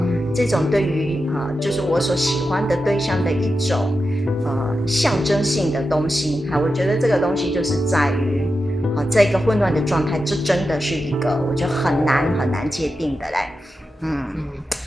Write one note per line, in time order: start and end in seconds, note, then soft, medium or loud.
0.00 0.55 A2 medium
0.00 0.53 C4 medium
0.00 0.54 E4 medium
0.00 0.55 G4 medium
0.00 0.56 B4 medium
0.54 1.95 D3 medium
0.54 1.95 C4 medium
0.54 1.11 E4 medium
0.54 1.11 G4 medium
0.54 1.12 A4 medium
1.59 1.69 A4 medium
1.59 1.69 D5 medium
1.69 1.87 F#4 medium
1.69 1.87 B4 medium
1.88 1.97 E4 medium
1.88 1.98 A4 medium
1.97 3.10 C3 medium
1.97 3.10 D4 medium
1.97 3.10 E4 medium
1.97 3.10 G4 medium
1.97 3.11 A4 loud
2.27 2.53 B5 medium
2.55 2.82 A5 medium
2.84 3.10 E5 medium
3.11 4.24 G2 medium
3.11 3.20 A3 medium
3.11 4.24 D4 medium
3.11 4.25 F#4 medium
3.11 4.25 A4 medium
3.19 4.28 B3 medium
4.26 5.12 A2 medium
4.26 5.11 C4 medium
4.26 5.11 E4 medium
4.26 5.12 G4 medium
4.26 5.13 B4 medium
5.11 6.52 D3 medium
5.11 6.52 C4 medium
5.11 6.52 E4 medium
5.11 6.53 G4 medium
5.11 6.53 A4 medium
6.55 7.12 C3 medium
6.55 7.11 D4 medium
6.55 7.11 E4 medium
6.55 7.12 G4 medium
6.55 7.13 A4 loud
7.12 7.68 D4 medium
7.12 7.70 E4 medium
7.12 7.69 F#4 medium
7.12 7.21 G#4 medium
7.20 7.70 A4 medium
7.68 8.81 G2 medium
7.68 8.81 B3 medium
7.68 8.81 D4 medium
7.68 8.82 F#4 medium
7.68 8.82 A4 medium
8.83 9.69 A2 medium
8.83 9.68 C4 medium
8.83 9.68 E4 medium
8.83 9.69 G4 medium
8.83 9.70 B4 medium
9.68 11.09 D3 medium
9.68 11.09 C4 medium
9.68 11.10 E4 medium
9.68 11.10 G4 medium
9.68 11.10 A4 medium
11.11 12.24 C3 medium
11.11 12.24 D4 medium
11.11 12.24 E4 medium
11.11 12.25 G4 medium
11.11 12.25 A4 loud
11.70 11.87 B4 medium
11.70 11.87 E5 medium
11.88 11.98 D5 medium
11.88 11.98 G5 medium
11.98 12.16 C5 medium
11.98 12.15 F#5 medium
12.16 12.44 B4 medium
12.16 12.43 E5 medium
12.27 12.53 G2 medium
12.27 12.53 B3 medium
12.27 12.53 D4 medium
12.27 12.53 F#4 medium
12.27 12.53 A4 medium